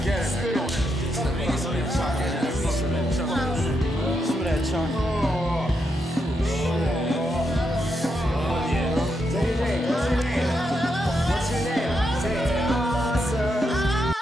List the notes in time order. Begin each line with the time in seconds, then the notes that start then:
Already playing: E3
0.06 E1 E2 B2, kick, crash
0.11 E3
0.20 G1
0.30 crash
0.54 snare, crash
0.66 E1
0.78 C#2, kick, crash
1.01 E1, crash
1.24 E1, kick, crash
1.48 B1, snare, crash
1.72 B1, crash
1.93 A1 E2 B2 E3, kick, crash
2.07 C#2
2.18 crash
2.41 B4, snare, crash
2.54 C#2
2.65 B1 D5, kick, crash
2.78 snare
2.88 E2, crash
3.11 kick, crash
3.35 F#1 B4, snare
3.58 E1 G4, mid tom
3.70 floor tom
3.80 E1 E2 B2 E3 A4, kick, splash, crash
3.94 G1
4.05 E4, crash
4.28 snare, crash
4.41 E1
4.51 C#2, kick, crash
4.64 snare
4.75 E1, crash
4.98 E1, kick, crash
5.22 B1, snare, crash
5.45 B1, crash
5.67 A1 E2 B2 E3, kick, crash
5.81 C#2
5.92 crash
6.16 snare, crash
6.27 C#2
6.39 B1 A4, kick, crash
6.62 E2 B4, crash
6.86 D5, kick, crash
7.09 snare, crash
7.33 E1 E5, crash
7.54 E1 E2 B2 E5, kick, crash
7.58 E3
7.68 G1
7.79 crash
8.03 snare, crash
8.14 E1
8.26 C#2, kick, crash
8.39 snare
8.49 E1 A5, crash
8.72 E1 G5, kick, crash
8.86 E5
8.96 B1 D5, snare, crash
9.08 B4
9.19 B1 A4, crash
9.40 A1 E2 B2, kick, crash
9.44 E3 B4
9.54 C#2
9.66 crash
9.88 snare, crash
10.01 C#2
10.11 B1, kick, crash
10.35 E2, snare
10.47 high tom
10.71 snare
10.83 snare
11.05 E1, floor tom
11.17 floor tom
11.27 E1 E2 B2 E3 A5, kick, crash
11.40 G1
11.51 G5, crash
11.75 E5, snare, crash
11.87 E1
11.98 C#2 G5, kick, crash
12.11 snare
12.21 E1 E5, crash
12.45 E1 D5, kick, crash
12.68 B1 B4, snare, crash
12.92 B1 D5, crash
13.13 A1 E2 B2, kick, crash
13.17 E3 B4
13.26 C#2
13.38 A4, crash
13.61 G4, snare, crash
13.73 C#2
13.84 B1, kick, crash
14.07 E2, crash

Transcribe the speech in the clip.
Get in there. Spit on it. Let get some of that chocolate. Let me get some of that chocolate in. Some of that chocolate. Oh shit. You know? Say your name. What's your name? What's your name? Say it. Awesome.